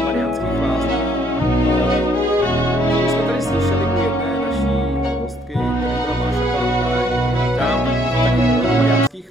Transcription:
Already playing: timpani B2, bassoon E3, french horn section G#3 E4, viola section E4, clarinet C#5, cor anglais E5, flute section G#5
0.14 viola section B3
0.39 double bass section A#1, cello section A#2, bassoon F#3, french horn section F#3, viola section C#4, flute section F#5
0.65 bassoon G#3
0.88 bassoon A#3, violin section C#5 E5 F#5
1.15 bassoon G#3
1.40 double bass section B1, timpani B2, cello section B2, bassoon F#3, french horn section F#3 D#4, viola section D#4, clarinet B4, cor anglais D#5
1.65 bassoon D#3
1.90 bassoon F#3, violin section B4 D#5 F#5
2.16 bassoon G#3, viola section G#4
2.41 double bass section E1, cello section E2, french horn section G#3 C#4, viola section F#4, clarinet G#4, cor anglais C#5, flute section E5
2.81 viola section E4
2.91 violin section G#4 C#5 G#5
3.19 viola section D#4
3.45 double bass section F#1, cello section F#2, bassoon A#3, french horn section A#3 C#4, viola section D#4, clarinet A#4, flute section F#5
3.96 french horn section A#3 C#4, viola section C#4, violin section A#4 C#5 F#5
4.49 double bass section C#2, cello section C#2
5.04 violin section A#4 C#5 F#5
5.55 double bass section B1, timpani B2, cello section B2, french horn section B3 F#4, viola section D#4, clarinet B4, cor anglais F#5, flute section B5
5.81 violin section B4 F#5, clarinet B4, cor anglais F#5, flute section B5
6.06 double bass section B1, cello section B2, clarinet B4, cor anglais F#5, flute section B5
6.32 viola section G#4, clarinet B4, violin section B4 F#5, cor anglais F#5, flute section B5
6.58 double bass section B1, cello section B2, bassoon F#3, french horn section B3 F#4, viola section F#4, clarinet B4, cor anglais F#5, flute section B5
6.84 clarinet B4, violin section B4 F#5, cor anglais F#5, flute section B5
7.09 double bass section B1, cello section B2, bassoon D#3, clarinet B4, cor anglais F#5, flute section B5
7.34 bassoon F#3, viola section E4, violin section B4 F#5, clarinet B4, cor anglais F#5, flute section B5
7.59 double bass section B1, timpani B2, cello section B2, bassoon G#3, french horn section G#3 E4, viola section D#4, clarinet C#5, violin section C#5 E5, cor anglais E5, flute section G#5
7.85 viola section C#4, violin section C#5 E5, clarinet C#5, cor anglais E5
8.10 double bass section B1, cello section B2, bassoon E3, viola section E4, clarinet C#5, cor anglais E5, flute section G#5
8.36 viola section B3, clarinet C#5, violin section C#5 E5, cor anglais E5, flute section G#5
8.62 double bass section A#1, cello section A#2, bassoon F#3, french horn section F#3 E4, viola section C#4, clarinet C#5, violin section C#5 E5 F#5, cor anglais E5, flute section F#5
8.87 bassoon G#3, violin section C#5 E5 F#5, clarinet C#5, cor anglais E5, flute section F#5

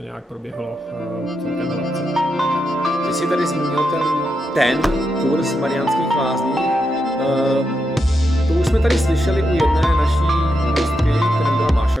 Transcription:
0.53 ambient pad F3 D4 C5 E5, synth texture C4 F4 D5 E5, synth keys D5
1.00 synth keys E4
1.22 synth keys D4
1.46 synth keys C4
1.69 synth keys D3
1.92 synth keys D5
2.16 synth keys F4, synth bell A#5
2.39 ambient pad A4, synth keys D5, synth bell C6
2.85 synth keys E4, synth bell D6
3.08 synth keys D4
3.32 synth keys C4
3.56 synth keys D3
3.77 synth keys D5, synth bell C6
4.01 synth keys F4, synth bell C6
4.25 ambient pad G3 C4 E4 A#4, synth texture A#4, synth keys A#5
4.71 synth keys E4
4.95 synth keys C4
5.18 synth keys A#3
5.41 synth keys C3
5.65 synth keys A#5
5.87 synth keys C5, synth bell A5
6.11 synth texture A3, ambient pad C5, synth bell A#5, synth keys A#5
6.57 synth keys E4, synth bell G5
6.81 synth keys C4
7.04 synth keys A#3
7.27 synth keys C3
7.50 synth keys A#5
7.73 synth keys C5
7.97 808-style bass D2, ambient pad D3 F3 C4 E5, synth texture C4 F4 E5, kick, crash
8.67 808-style bass D2, kick
8.91 snare
9.60 808-style bass D2, synth bell A#5, kick
9.83 808-style bass D2, ambient pad D4, synth bell C6, kick
10.29 synth bell D6
10.77 snare
10.99 808-style bass A2, kick
11.22 synth bell C6
11.45 synth bell C6
11.69 808-style bass C2, ambient pad C3 G3 A#3, synth texture A#4, kick

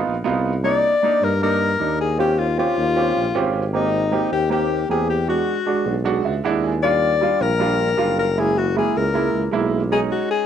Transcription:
Already playing: grand piano B3 D#4 F4
0.06 tuba A#1
0.24 tuba C2, grand piano B3 D#4 F4
0.63 grand piano A#3 D4 D#4, alto saxophone D5
1.03 grand piano A#3 D4 D#4
1.22 tuba G2, alto saxophone A#4
1.42 grand piano A#3 D4 D#4, alto saxophone A#4
1.79 tuba D#2, grand piano A#3 D4 D#4
2.01 alto saxophone G#4
2.18 grand piano C4 C#4 F4 G4, alto saxophone G4
2.39 alto saxophone F4
2.58 grand piano C4 C#4 F4 G4, alto saxophone F4
2.77 tuba D#2
2.96 grand piano C4 C#4 F4 G4
3.16 tuba A#1
3.35 tuba G#1, grand piano C4 C#4 F4 G4
3.73 grand piano A#3 C4 G4, alto saxophone D#4
4.12 grand piano A#3 C4 G4
4.32 tuba D#2, alto saxophone G4
4.50 grand piano A#3 C4 G4, alto saxophone G4
4.89 tuba E2, grand piano A#3 C4 G4, alto saxophone G#4
5.10 alto saxophone G4
5.27 grand piano G#3 D4 F#4, alto saxophone F#4
5.66 grand piano G#3 D4 F#4
5.86 tuba B1
6.04 grand piano G#3 D4 F#4
6.24 tuba C#2, grand piano E5
6.44 tuba D#2, grand piano G#3 D4 E4 F#5
6.64 grand piano G#5
6.83 grand piano G3 D4 F4, alto saxophone D5
7.21 grand piano G3 D4 F4
7.40 tuba A#1, alto saxophone A#4
7.59 grand piano G3 D4 F4
7.97 tuba F#1, grand piano G3 D4 F4
8.19 alto saxophone A#4
8.36 grand piano G#3 A#3 E4, alto saxophone G#4
8.59 alto saxophone F#4
8.75 grand piano G#3 A#3 E4, alto saxophone G#4
8.95 tuba C#2, alto saxophone A#4
9.13 grand piano G#3 A#3 E4
9.34 tuba C#2
9.51 tuba B1, grand piano G#3 A#3 E4
9.90 grand piano G#3 C#4 D#4, alto saxophone G#4
10.12 alto saxophone F#4
10.31 alto saxophone G#4

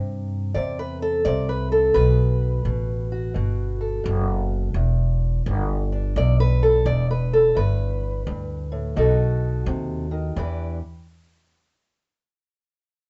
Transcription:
Already playing: upright bass G2, steel-string acoustic guitar C3 E4
0.54 upright bass E2, steel-string acoustic guitar C3 D5
0.79 steel-string acoustic guitar B4
1.02 steel-string acoustic guitar A4
1.25 upright bass C2, steel-string acoustic guitar C3 D5
1.49 steel-string acoustic guitar B4
1.72 steel-string acoustic guitar A4
1.94 upright bass B1, steel-string acoustic guitar B2 B4
2.65 upright bass A1, steel-string acoustic guitar B2
3.12 steel-string acoustic guitar F#4
3.34 upright bass G1, steel-string acoustic guitar B2
3.81 steel-string acoustic guitar A4
4.04 upright bass F#1, steel-string acoustic guitar B2
4.74 upright bass E1, steel-string acoustic guitar E2
5.46 upright bass G1, steel-string acoustic guitar E2
5.92 steel-string acoustic guitar D4
6.16 upright bass B1, steel-string acoustic guitar E2 D5
6.40 steel-string acoustic guitar B4
6.63 steel-string acoustic guitar A4
6.86 upright bass E1, steel-string acoustic guitar E2 D5
7.11 steel-string acoustic guitar B4
7.33 steel-string acoustic guitar A4
7.55 upright bass G1, steel-string acoustic guitar E2 B4
8.26 upright bass D2, steel-string acoustic guitar G2
8.72 steel-string acoustic guitar A2
8.96 upright bass B1, steel-string acoustic guitar B2 D#4 F#4 A4
9.66 upright bass D#2, steel-string acoustic guitar C3
10.11 steel-string acoustic guitar D#3
10.36 steel-string acoustic guitar E2 E3 D4 G4 B4, upright bass E2

